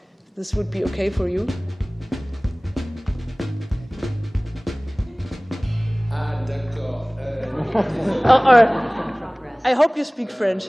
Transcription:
0.53 0.74 A1 medium
0.53 kick loud
0.53 snare soft
0.73 snare soft
0.85 1.06 C#2 medium
0.85 snare loud
0.85 hi-hat pedal medium
1.05 snare soft
1.11 snare soft
1.17 1.30 E2 loud
1.17 kick loud
1.17 snare soft
1.36 1.44 F#2 medium
1.36 snare soft
1.48 1.69 F#2 loud
1.48 snare loud
1.48 hi-hat pedal medium
1.68 snare soft
1.81 2.02 A1 medium
1.81 kick loud
1.81 snare soft
2.00 snare soft
2.12 2.34 C#2 medium
2.12 snare loud
2.12 hi-hat pedal medium
2.32 snare soft
2.44 2.57 E2 medium
2.44 kick loud
2.44 snare soft
2.64 2.72 F#2 medium
2.64 snare soft
2.76 2.97 D#2 medium
2.76 snare loud
2.76 hi-hat pedal medium
2.96 snare soft
3.08 3.29 E1 medium
3.08 kick loud
3.08 snare soft
3.18 snare soft
3.27 snare soft
3.39 3.61 G#1 medium
3.39 snare loud
3.39 hi-hat pedal medium
3.60 snare soft
3.71 3.84 B1 medium
3.71 kick loud
3.71 snare soft
3.91 3.99 C#2 medium
3.91 snare soft
3.98 snare soft
4.03 4.24 G#1 medium
4.03 snare loud
4.03 hi-hat pedal medium
4.23 snare soft
4.34 4.56 A1 medium
4.34 kick loud
4.34 snare soft
4.45 snare soft
4.55 snare soft
4.67 4.89 C#2 medium
4.67 snare loud
4.67 hi-hat pedal medium
4.87 snare soft
4.99 5.12 E2 medium
4.99 kick loud
4.99 snare soft
5.18 5.27 F#2 medium
5.18 snare soft
5.25 snare soft
5.31 5.52 F#2 medium
5.31 snare medium
5.31 hi-hat pedal medium
5.51 snare medium
5.63 9.64 A1 medium
5.63 kick medium
5.63 crash medium

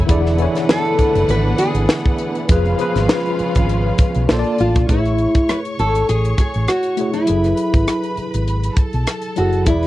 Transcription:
0.00 2.45 A3 medium
0.00 0.09 E4 medium
0.00 2.45 E4 medium
0.00 0.10 G#4 medium
0.00 0.12 A4 medium
0.07 0.45 E1 loud
0.07 2.46 D3 medium
0.07 0.30 E3 medium
0.07 2.46 E3 medium
0.07 4.24 B3 medium
0.07 2.45 D4 medium
0.07 0.31 E4 medium
0.07 0.32 G#4 medium
0.07 2.45 B4 medium
0.07 2.45 F#5 loud
0.07 kick loud
0.07 closed hi-hat medium
0.11 0.33 D5 medium
0.26 snare soft
0.38 1.26 E3 medium
0.38 1.27 E4 medium
0.38 1.28 C#5 loud
0.38 1.27 G#5 medium
0.38 closed hi-hat medium
0.55 snare soft
0.55 closed hi-hat soft
0.69 1.30 A4 loud
0.69 snare loud
0.85 closed hi-hat soft
0.99 muted fingered electric bass stroke soft
0.99 kick medium
0.99 closed hi-hat medium
1.15 1.26 F#1 medium
1.15 closed hi-hat medium
1.28 1.52 G#1 loud
1.28 1.58 B4 loud
1.28 closed hi-hat medium
1.58 4.24 G#4 loud
1.58 closed hi-hat medium
1.74 1.86 G#1 medium
1.74 closed hi-hat medium
1.89 snare loud
2.06 kick loud
2.18 closed hi-hat medium
2.35 closed hi-hat soft
2.48 2.73 F1 loud
2.48 4.26 C#3 medium
2.48 2.71 F3 medium
2.48 4.86 F3 medium
2.48 4.27 G#3 medium
2.48 4.25 C#4 medium
2.48 2.71 F4 medium
2.48 4.86 F4 medium
2.48 2.72 G#4 medium
2.48 4.25 B4 medium
2.48 2.73 B4 loud
2.48 4.25 F5 loud
2.48 kick loud
2.48 closed hi-hat loud
2.66 closed hi-hat soft
2.78 3.65 F3 loud
2.78 3.66 F4 medium
2.78 3.66 G#4 medium
2.78 3.67 B4 loud
2.78 closed hi-hat medium
2.96 3.06 G#1 loud
2.96 snare soft
2.96 closed hi-hat medium
3.09 snare loud
3.26 closed hi-hat soft
3.39 muted fingered electric bass stroke soft
3.39 closed hi-hat medium
3.55 3.90 G#1 medium
3.55 kick medium
3.55 closed hi-hat medium
3.69 closed hi-hat medium
3.98 muted fingered electric bass stroke medium
3.98 kick loud
3.98 closed hi-hat medium
4.15 4.26 B1 medium
4.15 closed hi-hat medium
4.28 4.42 A#1 medium
4.28 4.88 D3 medium
4.28 4.77 A#3 medium
4.28 4.88 A#3 medium
4.28 4.87 F4 medium
4.28 4.78 F4 medium
4.28 4.88 A4 medium
4.28 4.78 A4 medium
4.28 4.37 C5 medium
4.28 4.87 D5 medium
4.28 4.87 A5 medium
4.28 snare loud
4.39 4.83 D5 medium
4.44 closed hi-hat soft
4.58 4.76 A1 medium
4.58 4.89 F4 medium
4.58 closed hi-hat medium
4.75 4.86 A#1 medium
4.75 kick medium
4.75 closed hi-hat soft
4.88 5.25 A1 medium
4.88 5.75 A3 medium
4.88 5.50 E4 medium
4.88 5.76 E4 medium
4.88 5.76 G#4 medium
4.88 4.97 B4 medium
4.88 7.24 C#5 medium
4.88 7.23 C#6 medium
4.88 kick loud
4.88 closed hi-hat medium
4.98 5.80 C#5 medium
5.05 cross-stick soft
5.05 closed hi-hat soft
5.18 closed hi-hat medium
5.35 kick medium
5.35 cross-stick soft
5.35 closed hi-hat soft
5.49 5.58 B4 loud
5.49 cross-stick loud
5.49 closed hi-hat medium
5.65 closed hi-hat medium
5.79 6.02 G#1 medium
5.79 6.09 A4 medium
5.79 closed hi-hat medium
5.95 closed hi-hat medium
6.09 6.32 A1 medium
6.09 6.36 G#4 medium
6.09 closed hi-hat medium
6.25 closed hi-hat soft
6.38 6.67 G#4 medium
6.38 kick medium
6.38 closed hi-hat medium
6.54 6.66 A1 medium
6.54 closed hi-hat soft
6.68 7.13 F#4 medium
6.68 cross-stick loud
6.68 closed hi-hat medium
6.83 closed hi-hat medium
6.97 7.20 A3 medium
6.97 7.20 E4 medium
6.97 7.21 G#4 medium
6.97 7.22 C#5 medium
6.97 closed hi-hat medium
7.13 7.92 E4 medium
7.13 closed hi-hat soft
7.26 7.52 F#1 medium
7.26 8.14 F#3 medium
7.26 8.14 E4 medium
7.26 8.15 G#4 medium
7.26 8.75 B4 medium
7.26 8.75 B5 medium
7.26 closed hi-hat medium
7.30 8.16 A4 medium
7.44 cross-stick soft
7.44 closed hi-hat soft
7.57 closed hi-hat medium
7.74 7.85 G#1 medium
7.74 kick medium
7.74 closed hi-hat soft
7.88 cross-stick loud
7.88 closed hi-hat medium
7.92 8.29 D4 medium
8.04 closed hi-hat soft
8.17 muted fingered electric bass stroke soft
8.17 closed hi-hat medium
8.34 8.68 G#1 medium
8.34 closed hi-hat medium
8.48 closed hi-hat medium
8.63 closed hi-hat medium
8.76 9.65 A4 medium
8.76 9.65 A5 medium
8.76 muted fingered electric bass stroke soft
8.76 kick medium
8.76 closed hi-hat medium
8.93 9.04 B1 medium
8.93 closed hi-hat soft
9.07 cross-stick loud
9.07 closed hi-hat loud
9.22 closed hi-hat medium
9.36 9.67 F#1 medium
9.36 9.59 F#3 medium
9.36 9.59 E4 medium
9.36 9.65 F#4 medium
9.36 9.60 G#4 medium
9.36 9.61 A4 medium
9.36 closed hi-hat medium
9.53 closed hi-hat soft
9.65 9.86 E1 medium
9.65 9.86 E3 medium
9.65 9.86 E4 medium
9.65 9.86 G#4 medium
9.65 9.86 B4 medium
9.65 9.86 B5 medium
9.65 kick loud
9.65 closed hi-hat medium
9.70 9.86 D5 medium
9.83 cross-stick soft
9.83 closed hi-hat soft

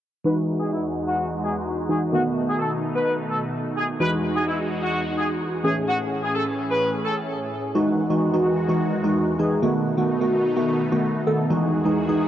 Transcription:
0.24 2.11 E2 medium
0.24 1.85 E3 medium
0.24 1.86 G#3 medium
0.24 2.11 G#3 medium
0.24 2.11 D#4 medium
0.24 1.86 D#4 medium
0.24 2.11 F#4 medium
0.24 1.86 F#4 medium
0.24 0.33 B4 medium
0.60 0.68 G#4 medium
0.72 0.80 E4 medium
1.07 1.24 F#4 medium
1.42 1.51 G#4 medium
1.89 2.12 E3 soft
1.89 2.12 G#3 soft
1.89 2.12 D#4 soft
1.89 2.12 F#4 soft
1.89 1.98 G#4 medium
2.12 3.98 B2 medium
2.12 3.96 D#3 medium
2.12 3.98 A3 medium
2.12 3.96 A3 medium
2.12 3.96 B3 medium
2.12 3.98 D#4 medium
2.12 2.21 F#4 medium
2.12 3.96 F#4 medium
2.48 2.56 G#4 medium
2.59 2.68 A4 medium
2.94 3.11 B4 medium
3.29 3.38 A4 medium
3.77 3.85 G#4 medium
4.00 5.62 E2 medium
4.00 5.61 E3 medium
4.00 5.62 G#3 medium
4.00 5.61 G#3 medium
4.00 5.62 D#4 medium
4.00 5.61 D#4 medium
4.00 5.62 F#4 medium
4.00 5.61 F#4 medium
4.00 4.08 B4 loud
4.35 4.44 G#4 medium
4.47 4.55 E4 medium
4.82 4.99 F#4 medium
5.17 5.26 G#4 medium
5.64 7.73 A2 medium
5.64 7.48 E3 medium
5.64 7.48 A3 medium
5.64 7.73 C#4 medium
5.64 7.48 C#4 medium
5.64 5.72 G#4 medium
5.64 7.73 G#4 medium
5.64 7.48 G#4 medium
5.87 5.96 F#4 medium
6.23 6.31 G#4 medium
6.34 6.43 A4 medium
6.70 6.86 B4 medium
7.04 7.13 A4 medium
7.75 9.60 E2 medium
7.75 9.61 D#3 medium
7.75 8.02 E3 medium
7.75 9.60 G#3 medium
7.75 8.02 G#3 medium
7.75 8.02 D#4 medium
7.75 9.61 F#4 medium
7.75 8.03 F#4 medium
8.10 8.28 E3 medium
8.10 8.28 G#3 medium
8.10 8.28 D#4 medium
8.10 8.29 F#4 medium
8.33 8.61 E3 medium
8.33 8.61 G#3 medium
8.33 8.61 D#4 medium
8.33 8.61 F#4 medium
8.69 8.96 E3 medium
8.69 8.96 G#3 medium
8.69 8.96 D#4 medium
8.69 8.96 F#4 medium
9.04 9.31 E3 medium
9.04 9.31 G#3 medium
9.04 9.31 D#4 medium
9.04 9.31 F#4 medium
9.39 9.57 E3 medium
9.39 9.57 G#3 medium
9.39 9.57 D#4 medium
9.39 9.58 G#4 medium
9.62 11.48 B2 medium
9.62 9.90 D#3 medium
9.62 9.90 A3 medium
9.62 11.48 A3 medium
9.62 9.90 B3 medium
9.62 11.48 D#4 medium
9.62 9.90 F#4 medium
9.97 10.16 D#3 medium
9.97 10.16 A3 medium
9.97 10.16 B3 medium
9.97 10.16 F#4 medium
10.21 10.48 D#3 medium
10.21 10.48 A3 medium
10.21 10.49 B3 medium
10.21 10.49 F#4 medium
10.56 10.84 D#3 medium
10.56 10.84 A3 medium
10.56 10.84 B3 medium
10.56 10.84 F#4 medium
10.91 11.19 D#3 medium
10.91 11.19 A3 medium
10.91 11.19 B3 medium
10.91 11.19 F#4 medium
11.26 11.45 D#3 medium
11.26 11.45 A3 medium
11.26 11.45 B3 medium
11.26 11.45 A4 medium
11.50 12.28 E2 medium
11.50 12.28 D#3 medium
11.50 11.77 E3 medium
11.50 11.77 G#3 medium
11.50 11.77 D#4 medium
11.50 12.28 F#4 medium
11.50 11.78 F#4 medium
11.50 12.28 G#4 medium
11.85 12.03 E3 medium
11.85 12.03 G#3 medium
11.85 12.03 D#4 medium
11.85 12.04 G#4 medium
12.08 12.28 E3 medium
12.08 12.28 G#3 medium
12.08 12.28 D#4 medium
12.08 12.28 G#4 medium

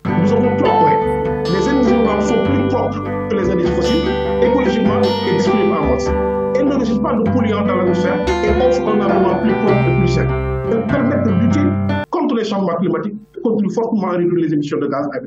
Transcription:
0.05 0.89 G1 loud
0.05 0.64 G2 medium
0.05 4.87 D3 medium
0.05 0.43 B3 soft
0.05 1.24 D4 soft
0.09 0.65 G4 soft
0.43 1.01 B3 soft
0.64 1.24 G2 medium
0.64 1.85 A4 medium
1.01 1.21 D2 medium
1.01 1.25 B3 soft
1.24 2.30 D2 medium
1.24 1.84 G2 medium
1.24 1.45 B3 soft
1.45 2.03 D4 soft
1.65 3.05 B3 soft
1.84 2.45 G2 medium
1.84 2.66 G4 medium
2.04 2.24 D4 medium
2.28 3.63 D4 medium
2.45 3.30 G1 loud
2.45 3.05 G2 medium
3.05 3.64 G2 medium
3.05 3.42 B3 soft
3.42 3.62 D2 medium
3.42 3.64 B3 soft
3.64 4.71 D2 medium
3.64 4.25 G2 medium
3.64 3.84 B3 soft
3.84 4.85 D4 soft
4.03 4.85 B3 soft
4.03 4.44 G4 medium
4.25 4.84 G2 medium
4.45 4.65 A#4 medium
4.65 5.06 G4 medium
4.84 5.71 G1 loud
4.84 5.44 G2 medium
4.84 5.03 B3 medium
5.03 6.05 D4 soft
5.07 5.47 A#4 medium
5.22 5.82 B3 soft
5.45 6.05 G2 medium
5.45 7.27 G4 medium
5.83 6.03 D2 medium
5.83 7.23 B3 soft
6.06 7.12 D2 medium
6.06 6.65 G2 medium
6.06 7.24 D4 soft
6.66 7.24 G2 medium
7.26 8.11 G1 medium
7.26 7.85 G2 medium
7.65 8.85 B3 soft
7.86 8.47 G2 medium
7.86 8.05 D4 soft
8.07 8.27 D4 medium
8.23 8.44 D2 medium
8.23 9.07 F4 medium
8.47 9.52 D2 loud
8.47 9.65 G2 medium
8.47 9.25 G4 medium
8.86 9.66 B3 soft
9.06 9.44 A2 medium
9.06 9.25 F4 medium
9.25 9.48 F4 medium
9.29 9.68 D4 medium
9.45 9.67 B2 medium
9.49 9.67 G4 medium
9.67 10.53 C2 loud
9.67 10.28 C3 medium
9.67 10.66 G4 loud
10.29 10.88 C3 medium
10.29 10.89 C4 soft
10.64 10.85 G2 medium
10.64 11.27 G3 soft
10.88 11.94 G2 loud
10.88 11.49 C3 medium
10.88 11.89 C4 soft
11.28 12.04 G3 soft
11.50 12.04 C3 medium
11.89 12.04 D4 medium

